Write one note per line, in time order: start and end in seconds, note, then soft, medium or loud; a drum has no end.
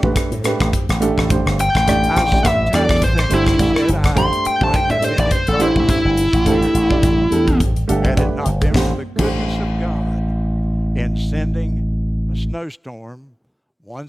0.03 0.13 A1 medium
0.03 0.29 A3 medium
0.03 0.30 D4 medium
0.03 0.30 G4 medium
0.03 0.30 B4 medium
0.03 kick medium
0.16 kick loud
0.16 cross-stick medium
0.16 closed hi-hat medium
0.31 0.54 A2 medium
0.31 0.38 G4 soft
0.31 0.38 C5 soft
0.31 closed hi-hat soft
0.44 0.71 A3 medium
0.44 0.71 D4 medium
0.44 0.72 G4 medium
0.44 0.72 B4 medium
0.44 cross-stick medium
0.44 closed hi-hat medium
0.60 0.70 A1 medium
0.60 kick medium
0.60 cross-stick medium
0.60 closed hi-hat soft
0.73 0.81 G4 soft
0.73 0.82 C5 soft
0.73 kick medium
0.73 closed hi-hat medium
0.89 1.11 A1 medium
0.89 cross-stick medium
0.89 closed hi-hat soft
1.00 1.28 A3 medium
1.00 1.28 D4 medium
1.00 1.28 G4 medium
1.00 1.29 A4 medium
1.00 closed hi-hat soft
1.18 1.40 A1 medium
1.18 kick medium
1.18 cross-stick medium
1.29 1.56 A3 medium
1.29 1.56 D4 medium
1.29 1.57 G4 medium
1.29 1.57 C5 medium
1.29 kick loud
1.29 closed hi-hat medium
1.46 1.68 G1 medium
1.46 cross-stick medium
1.58 1.66 G4 soft
1.58 1.67 C5 soft
1.58 2.47 G5 medium
1.58 closed hi-hat medium
1.75 2.07 A1 medium
1.75 kick medium
1.75 cross-stick medium
1.75 closed hi-hat soft
1.87 2.28 A3 medium
1.87 2.28 D4 medium
1.87 2.29 G4 medium
1.87 2.29 D5 loud
1.87 kick medium
1.87 cross-stick medium
1.87 closed hi-hat medium
2.04 closed hi-hat soft
2.16 2.38 A1 medium
2.16 cross-stick medium
2.16 closed hi-hat soft
2.32 2.58 A3 medium
2.32 2.59 D4 medium
2.32 2.59 G4 medium
2.32 2.59 D5 medium
2.32 kick medium
2.45 2.67 A1 medium
2.45 2.74 E5 medium
2.45 kick loud
2.45 cross-stick medium
2.45 closed hi-hat medium
2.61 2.67 G4 soft
2.61 2.68 B4 soft
2.73 3.04 E2 medium
2.73 3.00 A3 medium
2.73 3.00 D4 medium
2.73 3.00 G4 medium
2.73 3.01 A4 medium
2.73 3.02 D5 medium
2.73 cross-stick medium
2.73 closed hi-hat soft
2.89 kick medium
2.89 cross-stick medium
2.89 closed hi-hat soft
3.02 3.24 A1 medium
3.02 3.10 G4 soft
3.02 3.11 B4 soft
3.02 3.31 C5 medium
3.02 kick medium
3.02 closed hi-hat medium
3.18 cross-stick medium
3.18 closed hi-hat soft
3.30 3.53 G1 medium
3.30 3.57 A3 medium
3.30 3.57 D4 medium
3.30 3.58 G4 medium
3.30 3.58 C5 medium
3.30 closed hi-hat medium
3.34 3.88 E4 medium
3.46 kick medium
3.46 cross-stick medium
3.46 closed hi-hat soft
3.58 3.72 A1 medium
3.58 3.86 A3 medium
3.58 3.86 D4 medium
3.58 3.86 G4 medium
3.58 3.86 D5 medium
3.58 kick loud
3.58 closed hi-hat medium
3.76 muted slap bass stroke soft
3.76 cross-stick medium
3.88 4.11 G1 medium
3.88 3.96 G4 soft
3.88 3.96 C5 soft
3.88 closed hi-hat soft
4.04 kick medium
4.04 cross-stick medium
4.04 closed hi-hat soft
4.15 4.29 A1 medium
4.15 4.57 A3 medium
4.15 4.57 D4 medium
4.15 4.58 G4 medium
4.15 4.58 C5 medium
4.15 4.45 C6 medium
4.15 kick medium
4.15 closed hi-hat medium
4.33 closed hi-hat soft
4.45 4.61 G5 medium
4.45 muted slap bass stroke soft
4.45 closed hi-hat soft
4.61 4.71 A1 medium
4.61 4.87 A3 medium
4.61 4.88 D4 medium
4.61 4.88 G4 medium
4.61 4.88 C5 medium
4.61 4.75 A5 medium
4.61 kick medium
4.74 4.90 G5 medium
4.74 kick medium
4.74 closed hi-hat medium
4.90 5.12 A2 medium
4.90 4.96 G4 soft
4.90 4.97 A4 soft
4.90 5.03 E5 medium
4.90 closed hi-hat soft
5.01 5.29 A3 medium
5.01 5.29 D4 medium
5.01 5.29 G4 medium
5.01 5.19 C5 medium
5.01 5.29 D5 medium
5.01 closed hi-hat medium
5.18 5.28 A1 medium
5.18 5.32 D5 medium
5.18 kick medium
5.18 closed hi-hat soft
5.31 5.39 G4 soft
5.31 5.39 B4 soft
5.31 5.48 C5 medium
5.31 kick medium
5.31 closed hi-hat medium
5.47 5.70 A1 medium
5.47 5.60 A4 medium
5.47 closed hi-hat soft
5.59 5.86 A3 medium
5.59 5.86 D4 medium
5.59 5.89 E4 medium
5.59 5.87 G4 medium
5.59 5.87 C5 medium
5.59 closed hi-hat soft
5.76 5.98 A1 medium
5.76 kick medium
5.88 6.15 A3 medium
5.88 6.15 D4 medium
5.88 7.57 E4 medium
5.88 6.14 G4 medium
5.88 6.15 C5 medium
5.88 kick medium
5.88 closed hi-hat medium
6.05 6.27 G1 medium
6.16 6.24 G4 soft
6.16 6.25 C5 soft
6.16 closed hi-hat soft
6.33 6.65 A1 medium
6.33 kick medium
6.33 closed hi-hat soft
6.46 6.87 A3 medium
6.46 6.87 D4 medium
6.46 6.87 G4 medium
6.46 6.88 A4 medium
6.46 kick medium
6.46 closed hi-hat medium
6.62 closed hi-hat soft
6.74 6.96 A1 medium
6.74 closed hi-hat soft
6.90 7.16 A3 medium
6.90 7.17 D4 medium
6.90 7.17 G4 medium
6.90 7.17 D5 medium
6.90 kick medium
7.03 7.25 A1 medium
7.03 kick loud
7.03 closed hi-hat medium
7.19 7.25 G4 soft
7.19 7.26 D5 soft
7.30 7.62 E2 medium
7.30 7.58 A3 medium
7.30 7.59 D4 medium
7.30 7.58 G4 medium
7.30 7.59 A4 medium
7.30 closed hi-hat soft
7.48 kick medium
7.48 closed hi-hat soft
7.60 7.83 A1 medium
7.60 7.68 G4 soft
7.60 kick medium
7.60 closed hi-hat medium
7.76 closed hi-hat soft
7.88 8.12 G1 medium
7.88 8.15 A3 medium
7.88 8.15 D4 medium
7.88 8.15 G4 medium
7.88 8.16 A4 loud
7.88 8.04 F#5 medium
7.88 closed hi-hat soft
8.04 8.17 E5 medium
8.04 kick medium
8.04 closed hi-hat soft
8.16 8.30 A1 medium
8.16 8.44 A3 medium
8.16 8.44 D4 medium
8.16 8.44 G4 medium
8.16 8.45 B4 medium
8.16 8.71 D5 medium
8.16 kick medium
8.16 closed hi-hat medium
8.45 8.68 G1 medium
8.45 8.54 G4 soft
8.45 8.54 C5 soft
8.45 closed hi-hat soft
8.61 kick medium
8.61 closed hi-hat soft
8.70 8.90 A3 medium
8.70 8.91 D4 medium
8.70 kick medium
8.75 8.92 A1 medium
8.75 8.92 G4 medium
8.75 8.93 C5 medium
8.75 snare medium
9.16 12.50 A1 medium
9.16 12.49 A3 medium
9.16 12.49 D4 medium
9.16 12.50 G4 medium
9.16 kick medium
9.16 crash medium
9.21 12.51 C5 medium